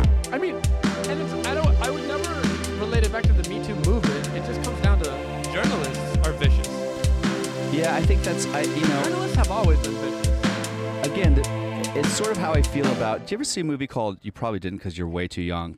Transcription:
0.04 E2 E3 G4 D5, kick
0.24 closed hi-hat
0.64 kick, closed hi-hat
0.84 snare
1.04 closed hi-hat
1.44 closed hi-hat
1.64 kick
1.84 closed hi-hat
2.24 closed hi-hat
2.44 snare
2.64 closed hi-hat
2.95 kick
3.04 closed hi-hat
3.24 D2 D3 F4 C5, kick
3.44 closed hi-hat
3.84 kick, closed hi-hat
4.04 snare
4.24 closed hi-hat
4.64 closed hi-hat
4.84 kick
5.04 closed hi-hat
5.44 closed hi-hat
5.64 snare
5.84 closed hi-hat
5.95 closed hi-hat
6.14 kick
6.24 closed hi-hat
6.44 C3 G3 E4, kick
6.64 closed hi-hat
7.04 kick, closed hi-hat
7.24 snare, clap
7.44 closed hi-hat
7.84 closed hi-hat
8.04 kick
8.24 closed hi-hat
8.64 closed hi-hat
8.84 snare, clap
9.04 closed hi-hat
9.35 kick
9.44 closed hi-hat
9.64 A3, kick
9.84 closed hi-hat
10.24 kick, closed hi-hat
10.44 snare, clap
10.64 closed hi-hat
11.04 closed hi-hat
11.24 kick
11.44 closed hi-hat
11.84 closed hi-hat
12.04 snare, clap
12.24 closed hi-hat
12.35 closed hi-hat
12.55 kick
12.64 closed hi-hat
12.84 E3 B3 G4 D5, snare

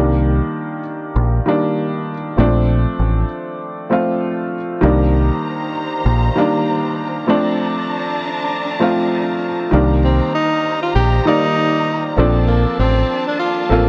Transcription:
Already playing: C2 D#3 G3 A#3 D4
1.16 A#1
1.46 D#3 G3 A#3 D4
2.37 A#1 F3 A3 C4 D4
2.99 A1
3.90 F3 A3 C4 F4
4.81 C2 D#3 G3 A#3 D4 C5 A#5
6.06 A#1
6.35 D#3 G3 A#3 D4
7.27 F3 A3 C4 D4 A5 A#5
8.79 F3 A3 C4 F4
9.71 C2 D#3 G3 A#3 D4 C5 A#5
10.04 C4
10.34 D#4
10.82 F4
10.95 A#1 G4
11.25 D#3 G3 A#3 D#4 D5
12.17 A#1 F3 A#3 C4 D4 A4 A5
12.47 A#3
12.79 A1 C4
13.27 D4
13.39 F4
13.69 A1 F3 A#3 C4 F4 A4

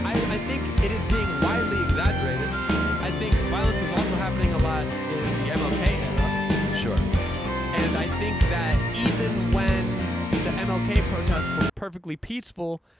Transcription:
Already playing: A#2 F3 A#3 D4 F4 A#4 D5
0.12 G1 A#2 F3 A#3 F4, snare, open hi-hat, cowbell
0.46 D#2 A#3
0.76 F1 F2 C3 F3 D4 F4 A4 C5, kick, open hi-hat, cowbell
1.10 A3 F5, kick
1.40 F1 D4, snare, open hi-hat, cowbell
1.73 F1 A3
1.89 kick
2.05 F1 D4 G5, kick, open hi-hat, cowbell
2.36 C2 F2 C3 F3 C5
2.53 F5
2.67 D#2 F2 C3 F3 A4, snare, open hi-hat, cowbell
2.99 D2 A3 D5
3.30 C2 C3 G3 C4 D#4 G4 C5, kick, open hi-hat, cowbell
3.64 C4, kick
3.95 C2 D#4, snare, open hi-hat, cowbell
4.27 C2 C4
4.43 kick
4.59 C2 D#4, kick, open hi-hat, cowbell
4.89 G2 C3 G3 C4 C5
5.21 A#1 C3 G3 C4 G4, snare, cowbell
5.55 C2 C4, snare
5.71 snare
5.85 G1 G2 D3 G3 A#3 D4 G4 A4, kick, open hi-hat, crash, cowbell
6.18 G3 A5, kick
6.49 G1 A#3, snare, open hi-hat, cowbell
6.81 G1 G3
6.97 kick
7.11 F1 F2 C3 F3 A3 C4 F4, kick, open hi-hat, cowbell
7.15 F3 D4 D5
7.44 C2 A4 C5
7.77 D#2 D4 D5, snare, open hi-hat, cowbell
8.08 F1 F3
8.13 A#5
8.39 A#1 A#2 F3 A#3 D4 F4 A#4, kick, open hi-hat, cowbell
8.73 A#3, kick
9.03 A#1 D4, snare, open hi-hat, cowbell
9.35 A#1 A#3
9.53 kick
9.68 A#1 D4, kick, open hi-hat, cowbell
9.99 F2 A#2 F3 A#3 A#4
10.31 G1 A#2 F3 A#3 F4, snare, open hi-hat, cowbell
10.63 A#1 A#3
10.93 F1 F2 C3 F3 C4 D4 F4 A4, kick, open hi-hat, cowbell
11.28 A3 F5, kick
11.59 F1 D4, snare, open hi-hat, cowbell

